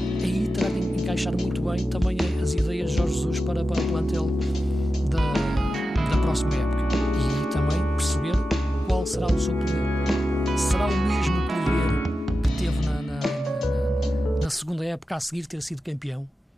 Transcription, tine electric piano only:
0.00 0.47 A3 medium
0.00 0.48 C#4 medium
0.00 0.48 D4 medium
0.00 0.48 E4 medium
0.00 0.49 F#4 medium
0.60 1.89 A3 medium
0.60 1.90 C#4 medium
0.60 1.90 D4 medium
0.60 1.90 E4 medium
0.60 1.91 A4 medium
2.19 2.41 F#4 medium
2.42 2.79 A4 medium
2.81 3.18 B4 medium
2.96 3.63 G#3 medium
2.96 3.63 B3 medium
2.96 3.64 C#4 medium
2.96 3.64 E4 medium
2.96 3.64 F#4 medium
3.75 5.05 G#3 medium
3.75 5.06 B3 medium
3.75 5.06 C#4 medium
3.75 3.85 D#4 medium
3.75 5.07 F#4 medium
3.84 5.10 E4 medium
5.33 6.00 G#3 medium
5.33 6.00 A#3 medium
5.33 6.01 C#4 medium
5.33 6.01 E4 medium
5.33 6.01 G#4 medium
6.12 6.79 A3 medium
6.12 6.79 C#4 medium
6.12 6.80 D4 medium
6.12 6.80 E4 medium
6.12 6.80 F#4 medium
6.92 8.21 A3 medium
6.92 8.21 C#4 medium
6.92 8.22 D4 medium
6.92 8.22 E4 medium
6.92 7.01 G4 medium
7.01 8.26 G#4 medium
8.74 8.89 G#4 medium
8.90 9.12 A4 medium
9.13 9.50 B4 medium
9.29 9.95 G#3 medium
9.29 9.95 B3 medium
9.29 9.96 C#4 medium
9.29 9.96 E4 medium
9.29 9.97 F#4 medium
10.07 11.37 G#3 medium
10.07 11.37 B3 medium
10.07 11.38 C#4 medium
10.07 11.38 E4 medium
10.07 11.38 F#4 medium
11.65 12.32 A3 medium
11.65 12.32 C#4 medium
11.65 12.32 D4 medium
11.65 12.33 E4 medium
11.65 12.33 G#4 medium
12.45 13.59 D3 soft
12.45 13.60 A3 soft
12.45 13.60 C#4 medium
13.24 13.47 D5 medium
13.47 13.64 C#5 loud
13.63 14.27 B4 medium
14.02 14.38 A3 soft
14.02 14.38 C#4 soft
14.02 14.38 D4 soft
14.26 14.45 A4 medium

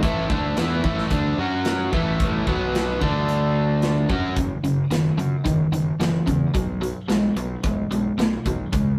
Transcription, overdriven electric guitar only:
0.03 0.29 A2 medium
0.03 0.29 E3 medium
0.03 0.29 A3 loud
0.30 0.56 D3 medium
0.30 0.57 A3 medium
0.30 0.57 D4 loud
0.57 0.83 E3 medium
0.57 0.84 B3 medium
0.57 0.84 E4 loud
0.84 1.10 A2 medium
0.84 1.11 E3 medium
0.84 1.10 A3 medium
1.11 1.37 D3 loud
1.11 1.38 A3 medium
1.11 1.38 D4 loud
1.39 1.92 F#3 loud
1.39 1.93 C#4 medium
1.39 1.93 F#4 medium
1.92 2.46 A2 medium
1.92 2.46 E3 loud
1.92 2.47 A3 loud
2.47 3.01 B2 medium
2.47 3.01 F#3 medium
2.47 3.01 B3 loud
3.01 4.09 D3 medium
3.01 4.09 A3 medium
3.01 4.10 D4 medium
4.09 4.36 F#3 medium
4.09 4.36 C#4 loud
4.09 4.37 F#4 medium
4.37 4.61 F#2 medium
4.37 4.62 C#3 medium
4.64 4.89 F#2 medium
4.64 4.89 C#3 medium
4.91 5.16 F#2 medium
4.91 5.16 D#3 medium
5.18 5.43 F#2 medium
5.18 5.43 C#3 medium
5.45 5.70 F#2 medium
5.45 5.70 D#3 loud
5.73 5.98 F#2 medium
5.73 5.98 D#3 medium
6.00 6.25 F#2 medium
6.00 6.25 E3 medium
6.27 6.52 F#2 medium
6.27 6.52 C#3 medium
6.54 6.79 B2 medium
6.54 6.80 F#3 medium
6.81 7.07 B2 medium
6.81 7.07 F#3 medium
7.08 7.34 B2 medium
7.08 7.34 G#3 loud
7.37 7.61 B2 medium
7.37 7.62 F#3 medium
7.64 7.89 B2 medium
7.64 7.89 G#3 medium
7.91 8.16 B2 medium
7.91 8.16 G#3 medium
8.18 8.43 B2 medium
8.18 8.43 A3 loud
8.46 8.71 B2 medium
8.46 8.71 F#3 medium
8.73 8.98 C#3 medium
8.73 8.98 G#3 medium

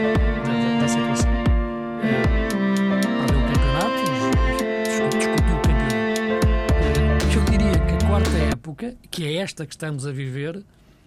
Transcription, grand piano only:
0.00 0.17 D3 medium
0.00 0.18 A3 medium
0.00 0.03 F4 medium
0.00 0.15 F4 medium
0.00 0.04 D5 medium
0.00 0.16 D5 medium
0.00 0.18 F5 medium
0.15 0.90 D3 medium
0.15 0.75 A#3 medium
0.15 0.75 F4 medium
0.15 0.76 D5 medium
0.79 1.16 A#3 medium
0.79 1.16 F4 medium
0.79 1.17 D5 medium
1.19 1.31 A#3 medium
1.19 1.31 F4 medium
1.19 1.32 D5 medium
1.32 2.04 A#3 medium
1.32 2.04 F4 medium
1.32 2.05 F5 medium
2.11 2.24 A#3 medium
2.11 2.24 F4 medium
2.11 2.25 G4 medium
2.23 2.99 C3 medium
2.23 2.83 C4 medium
2.23 2.84 E4 medium
2.23 2.84 D5 medium
2.89 3.25 C4 medium
2.89 3.25 E4 medium
2.89 3.26 D5 medium
3.27 3.39 C4 medium
3.27 3.40 E4 medium
3.27 3.41 D5 medium
3.41 4.13 C4 medium
3.41 4.13 E4 medium
3.41 4.14 D5 medium
4.19 4.33 C4 medium
4.19 4.33 E4 medium
4.19 4.34 G4 medium
4.32 4.92 A3 medium
4.32 4.92 F4 medium
4.32 4.93 C5 medium
4.98 5.34 A3 medium
4.98 5.35 F4 medium
4.98 5.35 G4 medium
5.37 5.49 A3 medium
5.37 5.50 F4 medium
5.37 5.50 A4 medium
5.50 6.22 A3 medium
5.50 6.23 F4 soft
5.50 6.23 A4 medium
6.28 6.65 A3 medium
6.28 6.65 F4 medium
6.28 6.65 C5 medium
6.68 7.43 D3 medium
6.68 7.04 A3 medium
6.68 7.04 F4 medium
6.68 7.05 D5 medium
7.08 7.43 A3 medium
7.08 7.44 F4 medium
7.08 7.44 D5 medium
7.47 7.58 A3 medium
7.47 7.58 F4 medium
7.47 7.59 E5 medium
7.60 8.31 A3 medium
7.60 8.31 F4 soft
7.60 8.32 E5 medium
8.38 8.51 A3 medium
8.38 8.51 F4 medium
8.38 8.52 D5 medium

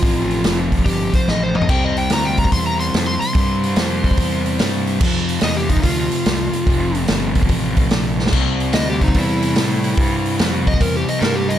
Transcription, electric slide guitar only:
0.00 0.57 F4 loud
0.85 1.13 G4 medium
1.15 1.28 C5 medium
1.29 1.42 D#5 medium
1.43 1.56 C5 medium
1.56 1.69 D#5 medium
1.70 1.83 G5 medium
1.84 1.97 D#5 medium
1.98 2.11 G5 medium
2.13 2.25 A#5 medium
2.25 2.38 G5 medium
2.39 2.52 A#5 medium
2.53 2.66 C6 medium
2.67 2.79 A#5 medium
2.80 2.93 C6 medium
3.07 3.20 C6 loud
3.21 4.42 C6 medium
5.44 5.56 D#5 loud
5.57 5.70 G4 loud
5.69 5.83 D#4 loud
5.82 7.03 F4 loud
8.74 8.87 D#5 loud
8.90 9.02 G4 loud
9.03 9.15 D#4 medium
9.19 10.38 E4 loud
10.68 10.81 D#5 loud
10.81 10.94 A#4 loud
10.97 11.09 G4 loud
11.09 11.22 D#5 medium
11.21 11.35 A#4 medium
11.36 11.49 G4 loud
11.49 11.58 D#5 medium

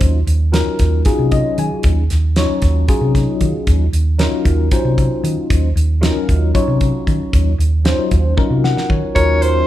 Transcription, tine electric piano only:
0.00 0.19 F#3 medium
0.00 0.19 C#4 medium
0.00 0.19 D#4 medium
0.00 0.19 F4 medium
0.00 0.19 C5 medium
0.52 1.01 F#3 medium
0.52 1.01 C#4 medium
0.52 1.02 D#4 medium
0.52 1.02 F4 medium
0.52 1.02 A#4 medium
1.05 2.02 F#3 medium
1.05 2.02 C#4 medium
1.05 2.02 D#4 medium
1.05 2.02 F4 medium
1.05 2.02 G#4 medium
1.32 1.56 D#5 medium
1.59 1.83 G#5 medium
2.37 2.85 F#3 medium
2.37 2.85 C#4 medium
2.37 2.85 D#4 medium
2.37 2.85 F4 medium
2.37 2.86 C#5 medium
2.88 3.85 F#3 medium
2.88 3.85 C#4 medium
2.88 3.85 D#4 medium
2.88 3.85 F4 medium
2.88 3.85 G#4 medium
4.18 4.67 F#3 medium
4.18 4.67 C#4 medium
4.18 4.67 D#4 medium
4.18 4.68 F4 medium
4.18 4.68 A#4 medium
4.72 5.68 F#3 medium
4.72 5.68 C#4 medium
4.72 5.68 D#4 medium
4.72 5.68 F4 medium
4.72 5.69 C5 medium
6.01 6.50 F#3 medium
6.01 6.50 C#4 medium
6.01 6.50 D#4 medium
6.01 6.50 F4 medium
6.01 6.50 A#4 medium
6.54 7.51 F#3 medium
6.54 7.51 C#4 medium
6.54 7.51 D#4 medium
6.54 7.51 F4 medium
6.54 7.51 C#5 medium
7.85 8.33 F#3 medium
7.85 8.33 C#4 medium
7.85 8.33 D#4 medium
7.85 8.33 F4 medium
7.85 8.34 C5 medium
8.37 9.13 F#3 medium
8.37 9.14 C#4 medium
8.37 9.14 D#4 medium
8.37 9.14 F4 medium
8.37 9.14 A#4 medium
8.64 8.88 F#5 medium
8.90 9.14 C#5 medium
9.14 9.63 F#3 medium
9.14 9.64 C#4 medium
9.14 9.64 D#4 medium
9.14 9.64 F4 medium
9.14 9.64 A#4 medium

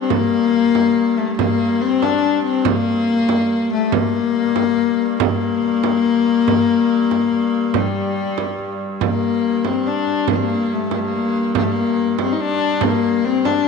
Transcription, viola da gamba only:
0.00 0.11 C4 medium
0.09 1.19 A#3 loud
1.17 1.37 A3 medium
1.37 1.83 A#3 medium
1.81 2.04 C4 medium
2.03 2.44 D4 medium
2.44 2.68 C4 medium
2.66 3.72 A#3 loud
3.73 3.94 A3 medium
3.92 5.20 A#3 medium
5.21 7.78 A#3 loud
7.76 8.81 G3 medium
9.03 9.67 A#3 medium
9.66 9.89 C4 medium
9.87 10.29 D4 medium
10.31 10.37 A#3 medium
10.35 10.45 C4 medium
10.43 10.74 A#3 medium
10.73 10.95 A3 medium
10.94 11.00 A#3 medium
10.98 11.08 A3 medium
11.07 11.56 A#3 medium
11.56 11.65 A#3 medium
11.63 11.73 A3 medium
11.71 12.20 A#3 medium
12.20 12.34 C4 medium
12.32 12.42 D#4 medium
12.40 12.85 D4 medium
12.83 13.26 A#3 medium
13.24 13.46 C4 medium
13.45 13.67 D4 medium

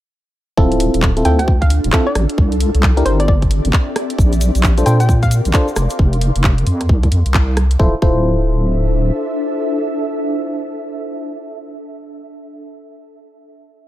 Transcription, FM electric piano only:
0.57 1.11 C4 loud
0.57 1.11 E4 medium
0.57 1.11 F4 medium
0.57 1.11 A4 loud
1.17 1.24 C4 medium
1.17 1.24 E4 medium
1.17 1.24 F4 medium
1.17 1.24 A4 medium
1.25 1.38 C4 medium
1.25 1.38 E4 medium
1.25 1.38 F4 medium
1.25 1.38 A4 loud
1.93 2.06 C4 medium
1.93 2.06 E4 medium
1.93 2.06 F4 medium
1.93 2.06 A4 loud
2.97 3.04 D4 medium
2.97 3.04 E4 medium
2.97 3.04 G4 medium
2.97 3.04 A#4 loud
3.05 3.19 D4 medium
3.05 3.19 A#4 medium
4.78 4.85 D4 medium
4.78 4.85 F4 medium
4.78 4.85 A4 medium
4.78 4.85 C5 medium
4.86 4.99 D4 loud
4.86 4.99 F4 medium
4.86 4.99 A4 medium
4.86 4.99 C5 loud
5.54 5.67 D4 medium
5.54 5.67 F4 medium
5.54 5.67 A4 medium
5.54 5.67 C5 loud
7.79 7.94 E4 medium
7.79 7.94 F4 medium
7.79 7.94 A4 medium
7.79 7.94 C5 medium
8.02 11.71 E4 medium
8.02 11.71 F4 medium
8.02 11.71 A4 medium
8.02 11.71 C5 loud

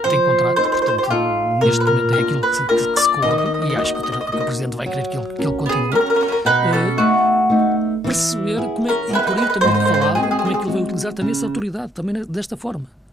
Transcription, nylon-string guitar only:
0.05 0.56 F3 medium
0.58 1.00 D#4 soft
0.58 1.00 F4 soft
0.58 1.00 A4 soft
1.11 1.53 D#4 soft
1.11 1.53 F4 soft
1.11 1.53 A4 soft
1.63 2.14 A#2 medium
2.17 2.59 A#3 soft
2.17 2.59 D4 soft
2.17 2.59 F4 soft
2.70 3.13 A#3 soft
2.70 3.13 D4 soft
2.70 3.13 F4 soft
3.24 3.75 D#3 medium
3.75 4.19 A#3 soft
3.75 4.20 D#4 soft
3.75 4.20 F#4 soft
4.33 4.75 A#3 soft
4.33 4.75 D#4 soft
4.33 4.76 F#4 soft
4.86 5.37 F#3 medium
5.38 5.81 C#4 soft
5.38 5.82 F#4 soft
5.38 5.81 A#4 soft
5.92 6.35 C#4 soft
5.92 6.35 F#4 soft
5.92 6.35 A#4 soft
6.45 6.97 B2 medium
6.97 7.40 A3 soft
6.97 7.40 B3 soft
6.97 7.40 D#4 soft
7.50 7.93 A3 soft
7.50 7.93 B3 soft
7.50 7.94 D#4 medium
8.04 8.56 E3 medium
8.57 8.99 B3 soft
8.57 9.00 E4 soft
8.57 9.00 G#4 soft
9.09 9.51 B3 soft
9.09 9.52 E4 soft
9.09 9.52 G#4 soft
9.63 10.14 G#2 medium
10.16 10.59 G#3 soft
10.16 10.59 C4 soft
10.16 10.59 F#4 soft
10.67 11.11 G#3 soft
10.67 11.11 C4 soft
10.67 11.11 F#4 soft
11.21 11.60 C#3 medium

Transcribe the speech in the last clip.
tem contrato, portanto, no, neste momento é aquilo que, que, que, se coloca, e acho que o, que o Presidente vai querer que ele, que ele continue. Uh, perceber como é, e por aí eu também falava, como é que ele vai utilizar também essa autoridade, também desta forma,